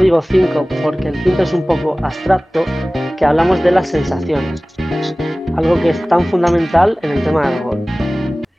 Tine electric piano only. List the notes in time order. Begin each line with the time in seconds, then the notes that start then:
0.42 D4 F4 A#4 D#5
0.70 D3 F4 A#4 D#5
1.26 D3 F4 A#4 D5
1.33 D#5
2.67 A#4 D#5
2.82 C5 F5
2.95 D5 G5
3.23 F5 A#5
3.38 G5 C6
3.50 C#4 F#4 G#4 F5
4.90 C#4 F#4 G#4 F5
5.18 C#4 F#4 G#4 F5
5.75 A#3 G4 G#4 D#5
7.15 A#3 G4 G#4 D#5
7.43 A#3 G4 G#4 D#5
7.99 A#3 D#4 F4 D5